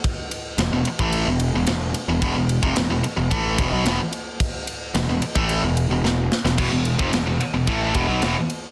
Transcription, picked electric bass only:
\new Staff \with { instrumentName = "Picked electric bass" } { \clef bass \time 4/4 \key c \lydian \tempo 4 = 110 r4 e,,16 e,,16 r16 a,,8 e,,8 e,,16 e,,8 r16 e,,16 | e,,16 e,,8 f,,16 e,,16 e,,16 r16 e,,16 a,,8 e,,16 b,,16 e,,16 r8. | r4 e,,16 e,,16 r16 a,,8 e,,8 e,,16 e,,8 r16 e,,16 | e,,16 e,,8 f,,16 e,,16 e,,16 r16 e,,16 a,,8 e,,16 b,,16 e,,16 r8. | }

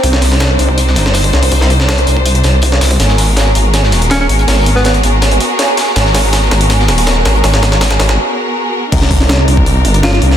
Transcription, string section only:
\new Staff \with { instrumentName = "String section" } { \time 4/4 \key c \minor \tempo 4 = 162 <c' d' ees' c''>1~ | <c' d' ees' c''>1 | <ces' ges' aes' bes'>1~ | <ces' ges' aes' bes'>1~ |
<ces' ges' aes' bes'>1~ | <ces' ges' aes' bes'>1 | <c' d' ees' bes'>1 | }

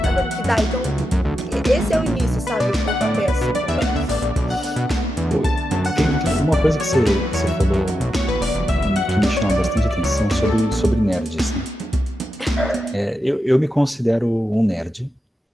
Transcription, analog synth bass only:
\new Staff \with { instrumentName = "Analog synth bass" } { \clef bass \time 4/4 \key fis \phrygian \tempo 4 = 111 fis,,8 r16 fis,16 r8 cis,8 fis,16 d,16 r16 cis,16 r16 gis,,16 a,,16 ais,,16 | b,,8 r16 b,16 r8 a,8 b,16 b,16 r16 e,16 r16 d,16 a,,16 ais,,16 | b,,8 r16 b,16 r8 e,8 r8 fis,8 d,8 eis,,8 | fis,,8 r16 fis,16 r8 e,8 fis,16 fis,16 r16 b,,16 r16 a,,16 e,,16 eis,,16 |
fis,,8 r16 fis,16 r8 b,,8 r8 cis,8 fis,16 d,16 r16 ais,,16 | r1 | }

